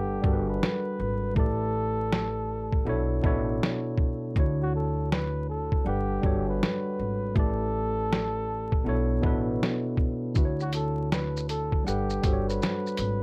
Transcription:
Already playing: upright bass G1, tine electric piano G3 D4 A4 B4 F#5, flugelhorn G4
0.22 upright bass G1, tine electric piano G3 D4 F#4 A4, kick
0.26 tine electric piano A#4
0.33 tine electric piano B4
0.50 flugelhorn B4
0.63 snare
0.99 upright bass G#1
1.35 upright bass A1, tine electric piano A3 E4 G4 B4, flugelhorn A4, kick
1.39 tine electric piano D5
2.13 snare
2.72 kick
2.85 upright bass B1, tine electric piano B2 B3 D4 E4 A4
2.89 tine electric piano C#5
3.22 upright bass A1, tine electric piano B2 B3 D4 E4 A4, kick
3.26 tine electric piano C#5
3.63 snare
3.98 kick
4.35 upright bass D2, tine electric piano D3 D4 E4 F#4, kick
4.40 tine electric piano C#5
4.63 flugelhorn F#4
4.76 flugelhorn A4
5.12 flugelhorn B4, snare
5.50 flugelhorn A4
5.72 kick
5.84 upright bass G1, tine electric piano G3 D4 A4 F#5, flugelhorn G4
5.89 tine electric piano B4
6.21 upright bass G1, tine electric piano G3 D4 F#4 A4, kick
6.26 tine electric piano C#5
6.49 flugelhorn B4
6.63 snare
6.99 upright bass G#1
7.35 upright bass A1, tine electric piano A3 E4 G4 B4, flugelhorn A4, kick
7.39 tine electric piano D5
8.13 snare
8.72 kick
8.84 upright bass B1, tine electric piano B2 B3 D4 E4 A4
8.89 tine electric piano C#5
9.22 upright bass A1, tine electric piano B2 B3 D4 E4 A4, kick
9.26 tine electric piano B4
9.63 snare
9.97 kick
10.34 upright bass D2, tine electric piano D3 D4 E4 F#4, kick, shaker
10.39 tine electric piano B4
10.45 tine electric piano C#5
10.60 flugelhorn F#4, shaker
10.73 flugelhorn A4, closed hi-hat, shaker
11.12 flugelhorn B4, snare, shaker
11.37 shaker
11.49 flugelhorn A4, closed hi-hat, shaker
11.72 kick
11.84 upright bass G1, tine electric piano G3 D4 A4 F#5, flugelhorn G4, shaker
11.89 tine electric piano B4
12.10 shaker
12.22 upright bass G1, tine electric piano G3 D4 F#4 A4, kick, closed hi-hat, shaker
12.27 tine electric piano C5
12.33 tine electric piano C#5
12.49 flugelhorn B4, shaker
12.62 snare, shaker
12.87 shaker
12.97 upright bass G#1, closed hi-hat, shaker

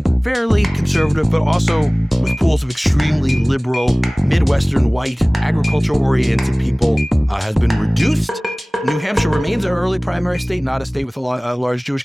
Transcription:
0.06 fretless electric bass B1, kick, shaker
0.35 open hi-hat, shaker
0.50 fretless electric bass F#1, kick, shaker
0.65 finger snap, shaker
0.94 open hi-hat, claves, shaker
1.10 shaker
1.23 fretless electric bass A1, shaker
1.53 open hi-hat, shaker
1.68 finger snap, shaker
1.82 shaker
2.11 fretless electric bass B1, open hi-hat, shaker
2.27 claves, shaker
2.41 fretless electric bass B1, kick, shaker
2.70 open hi-hat, shaker
2.86 fretless electric bass F#1, kick, shaker
3.00 finger snap, shaker
3.29 open hi-hat, claves, shaker
3.45 shaker
3.59 shaker
3.74 claves
3.88 fretless electric bass B1, open hi-hat, shaker
4.04 finger snap, shaker
4.17 fretless electric bass F#1, shaker
4.33 kick
4.47 kick, open hi-hat, shaker
4.63 shaker
4.76 fretless electric bass D2, kick, shaker
5.06 open hi-hat, shaker
5.21 fretless electric bass A1, kick, shaker
5.35 finger snap, shaker
5.64 open hi-hat, claves, shaker
5.80 shaker
5.94 fretless electric bass C2, shaker
6.23 open hi-hat, shaker
6.39 finger snap, shaker
6.53 shaker
6.82 fretless electric bass D2, open hi-hat, shaker
6.97 claves, shaker
7.12 fretless electric bass D2, kick, shaker
7.41 open hi-hat, shaker
7.56 fretless electric bass A1, kick, shaker
7.70 finger snap, shaker
8.00 open hi-hat, claves, shaker
8.15 shaker
8.29 cross-stick, shaker
8.45 cross-stick, claves
8.58 open hi-hat, shaker
8.74 cross-stick, shaker
8.88 cross-stick, shaker
9.17 fretless electric bass A1, cross-stick, open hi-hat, shaker
9.33 cross-stick, shaker
9.47 fretless electric bass B1, shaker
9.76 shaker
9.92 shaker
10.06 shaker
10.35 claves, shaker
10.51 shaker
10.65 shaker
10.94 shaker

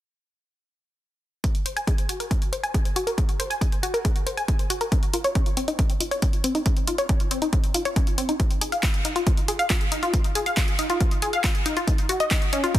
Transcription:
1.44 synth pluck G#4, kick, closed hi-hat
1.55 closed hi-hat
1.66 synth pluck C5, closed hi-hat
1.76 synth pluck G#5, closed hi-hat
1.87 synth pluck G#4, kick, closed hi-hat
1.98 closed hi-hat
2.09 synth pluck F#4, closed hi-hat
2.20 synth pluck A#4, closed hi-hat
2.31 synth pluck G#4, kick, closed hi-hat
2.42 closed hi-hat
2.53 synth pluck C5, closed hi-hat
2.63 synth pluck G#5, closed hi-hat
2.74 synth pluck G#4, kick, closed hi-hat
2.85 closed hi-hat
2.96 synth pluck F#4, closed hi-hat
3.07 synth pluck A#4, closed hi-hat
3.18 synth pluck G#4, kick, closed hi-hat
3.29 closed hi-hat
3.40 synth pluck C5, closed hi-hat
3.50 synth pluck G#5, closed hi-hat
3.61 synth pluck G#4, kick, closed hi-hat
3.72 closed hi-hat
3.83 synth pluck F#4, closed hi-hat
3.94 synth pluck A#4, closed hi-hat
4.05 synth pluck G#4, kick, closed hi-hat
4.16 closed hi-hat
4.27 synth pluck C5, closed hi-hat
4.37 synth pluck G#5, closed hi-hat
4.48 synth pluck G#4, kick, closed hi-hat
4.59 closed hi-hat
4.70 synth pluck F#4, closed hi-hat
4.81 synth pluck A#4, closed hi-hat
4.92 synth pluck C#4, kick, closed hi-hat
5.03 closed hi-hat
5.14 synth pluck F4, closed hi-hat
5.24 synth pluck C#5, closed hi-hat
5.35 synth pluck C#4, kick, closed hi-hat
5.46 closed hi-hat
5.57 synth pluck C4, closed hi-hat
5.68 synth pluck D#4, closed hi-hat
5.79 synth pluck C#4, kick, closed hi-hat
5.90 closed hi-hat
6.00 synth pluck F4, closed hi-hat
6.11 synth pluck C#5, closed hi-hat
6.22 synth pluck C#4, kick, closed hi-hat
6.33 closed hi-hat
6.44 synth pluck C4, closed hi-hat
6.55 synth pluck D#4, closed hi-hat
6.66 synth pluck C#4, kick, closed hi-hat
6.77 closed hi-hat
6.87 synth pluck F4, closed hi-hat
6.98 synth pluck C#5, closed hi-hat
7.09 synth pluck C#4, kick, closed hi-hat
7.20 closed hi-hat
7.31 synth pluck C4, closed hi-hat
7.42 synth pluck D#4, closed hi-hat
7.53 synth pluck C#4, kick, closed hi-hat
7.64 closed hi-hat
7.74 synth pluck F4, closed hi-hat
7.85 synth pluck C#5, closed hi-hat
7.96 synth pluck C#4, kick, closed hi-hat
8.07 closed hi-hat
8.18 synth pluck C4, closed hi-hat
8.29 synth pluck D#4, closed hi-hat
8.40 synth pluck F4, kick, closed hi-hat
8.51 closed hi-hat
8.61 synth pluck G#4, closed hi-hat
8.72 synth pluck F5, closed hi-hat
8.83 synth pluck F4, kick, clap, closed hi-hat
8.94 closed hi-hat
9.05 synth pluck D#4, closed hi-hat
9.16 synth pluck F4, closed hi-hat
9.27 synth pluck F4, kick, closed hi-hat
9.37 closed hi-hat
9.48 synth pluck G#4, closed hi-hat
9.59 synth pluck F5, closed hi-hat
9.70 synth pluck F4, kick, clap, closed hi-hat
9.81 closed hi-hat
9.92 synth pluck D#4, closed hi-hat
10.03 synth pluck F4, closed hi-hat
10.14 synth pluck F4, kick, closed hi-hat
10.24 closed hi-hat
10.35 synth pluck G#4, closed hi-hat
10.46 synth pluck F5, closed hi-hat
10.57 synth pluck F4, kick, clap, closed hi-hat
10.68 closed hi-hat
10.79 synth pluck D#4, closed hi-hat
10.90 synth pluck F4, closed hi-hat
11.01 synth pluck F4, kick, closed hi-hat
11.11 closed hi-hat
11.22 synth pluck G#4, closed hi-hat
11.33 synth pluck F5, closed hi-hat
11.44 synth pluck F4, kick, clap, closed hi-hat
11.55 closed hi-hat
11.66 synth pluck D#4, closed hi-hat
11.77 synth pluck F4, closed hi-hat
11.87 synth pluck D#4, kick, closed hi-hat
11.98 closed hi-hat
12.09 synth pluck F#4, closed hi-hat
12.20 synth pluck D#5, closed hi-hat
12.31 synth pluck D#4, kick, clap, closed hi-hat
12.42 closed hi-hat
12.53 synth pluck C#4, closed hi-hat
12.64 synth pluck F4, closed hi-hat
12.74 synth pluck D#4, kick, closed hi-hat

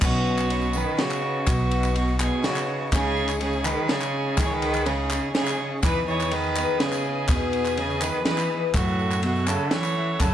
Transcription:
Already playing: steel-string acoustic guitar C#4
0.00 upright bass B1, cello B2, twelve-string acoustic guitar B3 D#4 F#4 C#5, fiddle F#4, tonewheel organ B4 D#5 C#6, kick, clap, crash, tambourine
0.14 tambourine
0.27 tambourine
0.38 clap, tambourine
0.48 twelve-string acoustic guitar B3 D#4 F#4, ride
0.52 twelve-string acoustic guitar C#5
0.61 tambourine
0.73 cello D#3, fiddle B4, tambourine
0.97 cello C#3, twelve-string acoustic guitar B3 D#4 F#4 C#5, fiddle F#4, snare, clap, ride
1.10 clap, tambourine
1.22 twelve-string acoustic guitar D#4 F#4 C#5
1.46 upright bass B1, cello B2, twelve-string acoustic guitar B3 D#4 F#4 C#5, fiddle F#4, kick, clap, ride, tambourine
1.71 ride, tambourine
1.83 clap, tambourine
1.94 cello B2, twelve-string acoustic guitar B3 D#4 F#4 C#5, fiddle F#4, ride
2.08 tambourine
2.20 cello B2, fiddle G#4, clap, tambourine
2.43 cello C#3, twelve-string acoustic guitar B3 D#4 F#4 C#5, fiddle F#4, snare, clap, ride
2.56 clap, tambourine
2.67 twelve-string acoustic guitar D#4 F#4 C#5
2.91 upright bass C#2, twelve-string acoustic guitar C#3 G#3 C#4 D#4 G#4, cello C#3, tonewheel organ G#4 C#6, fiddle G#4, kick, clap, ride, tambourine
3.17 tambourine
3.29 clap, tambourine
3.39 cello C#3, twelve-string acoustic guitar G#3 C#4 D#4 G#4, fiddle G#4, ride
3.53 tambourine
3.64 cello D#3, fiddle B4, clap, tambourine
3.87 cello C#3, twelve-string acoustic guitar G#3 C#4 D#4, fiddle G#4, snare, clap, ride
3.91 twelve-string acoustic guitar G#4
4.01 clap, tambourine
4.37 upright bass C#2, twelve-string acoustic guitar C#3 G#3 C#4 D#4 G#4, cello D#3, fiddle G#4, kick, clap, ride, tambourine
4.44 cello E3, fiddle C#5
4.51 cello D#3, fiddle B4
4.62 ride
4.74 clap, tambourine
4.86 cello C#3, twelve-string acoustic guitar G#3 C#4 D#4 G#4, fiddle G#4, clap, ride, tambourine
5.10 twelve-string acoustic guitar C#4 D#4 G#4, clap, tambourine
5.34 cello C#3, twelve-string acoustic guitar G#3 C#4 D#4 G#4, fiddle G#4, snare, ride
5.46 clap, tambourine
5.58 twelve-string acoustic guitar C#4 D#4 G#4
5.82 twelve-string acoustic guitar E2 B2 E3 B3 D#4 G#4, upright bass E2, cello E3, tonewheel organ G#4 D#5 D#6, fiddle B4, kick, clap, ride, tambourine
5.95 tambourine
6.07 cello E3, fiddle C#5, tambourine
6.20 clap, tambourine
6.31 cello D#3, twelve-string acoustic guitar E3 B3 D#4 G#4, fiddle B4, ride
6.43 tambourine
6.55 twelve-string acoustic guitar E3 B3 D#4 G#4, clap, tambourine
6.79 cello C#3, twelve-string acoustic guitar E3 B3 D#4 G#4, fiddle G#4, snare, clap, ride
6.92 clap, tambourine
7.04 twelve-string acoustic guitar E3 B3 D#4 G#4
7.28 twelve-string acoustic guitar E2 B2 E3 B3 D#4 G#4, upright bass E2, cello B2, fiddle G#4, kick, clap, ride, tambourine
7.53 ride, tambourine
7.65 clap, tambourine
7.77 cello C#3, twelve-string acoustic guitar E3 B3 D#4 G#4, fiddle G#4, ride
7.90 tambourine
8.01 cello D#3, twelve-string acoustic guitar E3 B3 D#4 G#4, fiddle B4, clap, tambourine
8.24 cello E3, twelve-string acoustic guitar E3 B3 D#4, fiddle B4, snare, clap, ride
8.29 twelve-string acoustic guitar G#4
8.38 clap, tambourine
8.50 twelve-string acoustic guitar E3 B3 D#4 G#4
8.73 upright bass F#2, cello A2, twelve-string acoustic guitar F#3 A3 C#4 E4, fiddle F#4, tonewheel organ A4 F#5 E6, kick, clap, ride, tambourine
8.88 tambourine
8.99 tambourine
9.11 clap, tambourine
9.22 cello B2, twelve-string acoustic guitar F#3 A3 C#4 E4, fiddle F#4, ride
9.36 tambourine
9.47 cello C#3, twelve-string acoustic guitar A3 E4, fiddle A4, clap, tambourine
9.71 cello E3, twelve-string acoustic guitar F#3 A3 C#4 E4, fiddle C#5, snare, clap, ride
9.84 clap, tambourine
9.95 twelve-string acoustic guitar A3 C#4 E4
10.20 upright bass F#2, cello C#3, twelve-string acoustic guitar F#3 A3 C#4 E4, fiddle A4, kick, clap, ride, tambourine

